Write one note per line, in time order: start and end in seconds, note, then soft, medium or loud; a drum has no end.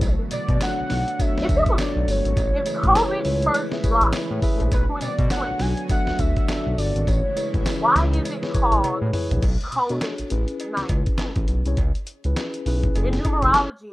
0.00 0.16 B1 loud
0.00 2.35 D3 medium
0.00 2.35 F#3 medium
0.00 9.39 A3 medium
0.00 2.35 B3 medium
0.00 2.35 F#4 medium
0.00 kick loud
0.00 closed hi-hat medium
0.00 tambourine medium
0.00 cowbell medium
0.31 0.39 B2 soft
0.31 0.59 D5 loud
0.31 closed hi-hat medium
0.31 tambourine medium
0.31 cowbell medium
0.48 0.58 B2 loud
0.48 kick medium
0.48 closed hi-hat soft
0.61 1.06 D4 medium
0.61 1.06 F#4 medium
0.61 1.06 A4 medium
0.61 1.06 C#5 medium
0.61 1.22 F#5 loud
0.61 snare loud
0.61 clap loud
0.61 closed hi-hat medium
0.61 tambourine loud
0.61 cowbell medium
0.79 0.84 B1 medium
0.90 1.04 B1 loud
0.90 snare medium
0.90 open hi-hat medium
1.08 closed hi-hat medium
1.19 1.64 D4 medium
1.19 1.65 F#4 medium
1.19 1.65 A4 medium
1.19 1.65 C#5 medium
1.19 1.82 E5 loud
1.19 kick medium
1.19 closed hi-hat medium
1.19 tambourine medium
1.19 cowbell medium
1.38 1.42 D2 medium
1.38 snare medium
1.49 1.63 D2 medium
1.49 kick medium
1.49 closed hi-hat medium
1.49 tambourine medium
1.66 kick loud
1.66 closed hi-hat medium
1.78 2.37 D4 loud
1.78 2.37 F#4 medium
1.78 2.37 A4 medium
1.78 2.38 C#5 loud
1.78 2.12 D5 loud
1.78 snare loud
1.78 clap loud
1.78 closed hi-hat medium
1.78 tambourine medium
1.78 cowbell medium
1.96 2.05 B1 medium
2.07 2.21 G1 medium
2.07 4.44 C#5 medium
2.07 open hi-hat medium
2.07 tambourine medium
2.25 2.34 G#1 medium
2.25 closed hi-hat medium
2.36 2.51 A1 loud
2.36 4.69 C#3 medium
2.36 4.70 E3 medium
2.36 4.70 G#3 medium
2.36 4.70 E4 loud
2.36 kick loud
2.36 closed hi-hat medium
2.36 tambourine medium
2.36 cowbell medium
2.66 2.89 E4 medium
2.66 2.90 G#4 medium
2.66 2.90 B4 medium
2.66 2.90 C#5 medium
2.66 closed hi-hat medium
2.66 tambourine medium
2.66 cowbell medium
2.83 2.93 A1 medium
2.83 kick medium
2.83 closed hi-hat medium
2.95 3.50 E4 loud
2.95 3.50 G#4 medium
2.95 3.50 B4 medium
2.95 3.51 C#5 loud
2.95 snare loud
2.95 clap loud
2.95 closed hi-hat medium
2.95 tambourine loud
2.95 cowbell medium
3.25 3.48 C#2 loud
3.25 open hi-hat medium
3.42 closed hi-hat medium
3.54 closed hi-hat medium
3.54 tambourine medium
3.54 cowbell medium
3.72 3.80 E4 loud
3.72 3.81 G#4 medium
3.72 3.81 B4 medium
3.72 3.81 E5 loud
3.72 snare medium
3.84 3.91 A1 soft
3.84 4.29 E4 loud
3.84 4.29 G#4 medium
3.84 4.29 B4 medium
3.84 4.30 C#5 loud
3.84 kick medium
3.84 closed hi-hat medium
3.84 tambourine medium
4.01 4.11 A1 loud
4.01 closed hi-hat medium
4.13 snare loud
4.13 clap loud
4.13 closed hi-hat medium
4.13 tambourine medium
4.13 cowbell medium
4.31 4.40 A2 loud
4.42 4.72 E4 medium
4.42 4.72 G#4 medium
4.42 4.72 B4 loud
4.42 4.72 E5 loud
4.42 kick medium
4.42 open hi-hat medium
4.42 tambourine medium
4.60 4.70 A#1 loud
4.60 closed hi-hat soft
4.72 4.86 B1 loud
4.72 7.05 D3 medium
4.72 7.05 F#3 medium
4.72 7.05 B3 medium
4.72 7.05 F#4 medium
4.72 4.86 B4 medium
4.72 kick loud
4.72 closed hi-hat medium
4.72 tambourine medium
4.72 cowbell medium
5.01 5.09 B2 soft
5.01 5.29 D5 loud
5.01 closed hi-hat medium
5.01 tambourine medium
5.01 cowbell medium
5.19 5.28 B2 loud
5.19 kick medium
5.19 closed hi-hat medium
5.30 5.76 D4 medium
5.30 5.76 F#4 medium
5.30 5.76 A4 medium
5.30 5.76 C#5 medium
5.30 5.63 F#5 loud
5.30 snare loud
5.30 clap medium
5.30 closed hi-hat medium
5.30 tambourine loud
5.30 cowbell medium
5.48 5.53 B1 medium
5.59 5.74 B1 medium
5.59 5.90 G#5 loud
5.59 snare medium
5.59 open hi-hat medium
5.77 closed hi-hat medium
5.89 6.35 D4 loud
5.89 6.35 F#4 medium
5.89 6.36 A4 medium
5.89 6.36 E5 loud
5.89 6.21 F#5 loud
5.89 kick medium
5.89 closed hi-hat medium
5.89 tambourine medium
5.89 cowbell medium
6.07 6.12 D2 medium
6.07 snare medium
6.19 6.33 D2 medium
6.19 6.80 E5 loud
6.19 kick medium
6.19 closed hi-hat medium
6.19 tambourine medium
6.36 kick loud
6.36 closed hi-hat medium
6.48 7.07 D4 medium
6.48 7.08 F#4 medium
6.48 7.08 A4 medium
6.48 7.08 D5 loud
6.48 snare loud
6.48 clap loud
6.48 closed hi-hat medium
6.48 tambourine medium
6.48 cowbell medium
6.66 6.75 B1 medium
6.78 6.92 G1 medium
6.78 7.09 D5 medium
6.78 open hi-hat medium
6.78 tambourine medium
6.95 7.05 G#1 medium
6.95 closed hi-hat medium
7.07 7.22 A1 loud
7.07 9.40 C#3 medium
7.07 9.40 E3 medium
7.07 9.40 G#3 medium
7.07 9.40 E4 medium
7.07 7.96 C#5 medium
7.07 kick loud
7.07 closed hi-hat medium
7.07 tambourine medium
7.07 cowbell medium
7.36 7.59 E4 medium
7.36 7.60 G#4 medium
7.36 7.60 B4 medium
7.36 7.60 C#5 medium
7.36 closed hi-hat medium
7.36 tambourine medium
7.36 cowbell medium
7.54 7.64 A1 loud
7.54 kick loud
7.54 closed hi-hat medium
7.65 8.20 E4 medium
7.65 8.20 G#4 medium
7.65 8.21 B4 medium
7.65 8.21 C#5 medium
7.65 snare loud
7.65 clap medium
7.65 closed hi-hat medium
7.65 tambourine loud
7.65 cowbell medium
7.95 8.19 C#2 loud
7.95 snare medium
7.95 closed hi-hat medium
8.13 closed hi-hat medium
8.25 closed hi-hat medium
8.25 tambourine medium
8.25 cowbell medium
8.42 8.51 E4 loud
8.42 8.51 G#4 medium
8.42 8.51 B4 medium
8.42 8.51 C#5 loud
8.42 snare medium
8.54 8.62 A1 medium
8.54 8.99 E4 loud
8.54 8.99 G#4 medium
8.54 9.00 B4 medium
8.54 9.00 C#5 loud
8.54 kick medium
8.54 closed hi-hat medium
8.54 tambourine medium
8.72 8.81 A1 loud
8.72 closed hi-hat medium
8.84 closed hi-hat medium
8.84 high tom medium
8.84 cowbell medium
9.01 9.11 A2 loud
9.13 9.43 E4 loud
9.13 9.43 G#4 medium
9.13 9.43 B4 medium
9.13 9.43 C#5 loud
9.13 mid tom loud
9.13 open hi-hat medium
9.31 9.40 A#1 medium
9.31 closed hi-hat medium
9.31 floor tom medium
9.43 9.57 B1 loud
9.43 kick loud
9.43 closed hi-hat medium
9.43 crash medium
9.43 cowbell medium
9.61 closed hi-hat soft
9.72 9.79 B2 soft
9.72 closed hi-hat medium
9.89 9.99 B2 medium
9.89 10.21 D4 medium
9.89 10.21 F#4 medium
9.89 10.22 A4 medium
9.89 10.22 C#5 medium
9.89 closed hi-hat soft
10.01 snare loud
10.01 clap medium
10.01 closed hi-hat medium
10.01 cowbell medium
10.18 10.24 A1 soft
10.18 closed hi-hat medium
10.30 10.45 A1 loud
10.30 11.26 C#4 medium
10.30 11.26 E4 medium
10.30 11.26 G#4 medium
10.30 11.27 B4 medium
10.30 closed hi-hat medium
10.48 closed hi-hat medium
10.60 closed hi-hat medium
10.60 cowbell medium
10.77 10.83 C#2 soft
10.77 snare medium
10.77 closed hi-hat medium
10.89 11.04 C#2 medium
10.89 kick medium
10.89 closed hi-hat medium
10.89 cowbell medium
11.06 kick medium
11.06 closed hi-hat soft
11.18 snare loud
11.18 clap loud
11.18 closed hi-hat medium
11.18 cowbell medium
11.36 11.46 A1 medium
11.36 kick medium
11.36 closed hi-hat soft
11.48 11.63 B1 medium
11.48 closed hi-hat medium
11.65 11.75 C2 medium
11.65 11.78 C#4 medium
11.65 11.78 E4 medium
11.65 11.78 G#4 medium
11.65 11.79 C#5 loud
11.65 closed hi-hat medium
11.77 11.92 C#2 loud
11.77 kick loud
11.77 closed hi-hat medium
11.77 cowbell medium
11.95 closed hi-hat soft
12.07 closed hi-hat medium
12.24 12.34 C#2 medium
12.24 12.56 C#4 medium
12.24 12.56 E4 medium
12.24 12.57 G#4 medium
12.24 12.57 B4 medium
12.24 closed hi-hat soft
12.36 snare loud
12.36 clap medium
12.36 closed hi-hat medium
12.36 cowbell medium
12.54 closed hi-hat medium
12.66 12.89 B1 loud
12.66 12.89 C#4 medium
12.66 12.89 E4 medium
12.66 12.90 G#4 medium
12.66 12.90 B4 loud
12.66 open hi-hat medium
12.83 kick medium
12.83 closed hi-hat medium
12.95 13.19 F#1 loud
12.95 13.70 C#4 medium
12.95 13.70 E4 medium
12.95 13.70 G#4 medium
12.95 13.70 A4 medium
12.95 closed hi-hat medium
12.95 cowbell medium
13.13 snare medium
13.13 closed hi-hat medium
13.25 13.32 F#1 soft
13.25 kick medium
13.25 closed hi-hat medium
13.25 cowbell medium
13.42 13.52 F#1 medium
13.42 kick medium
13.42 closed hi-hat medium
13.54 snare loud
13.54 clap loud
13.54 closed hi-hat medium
13.54 cowbell medium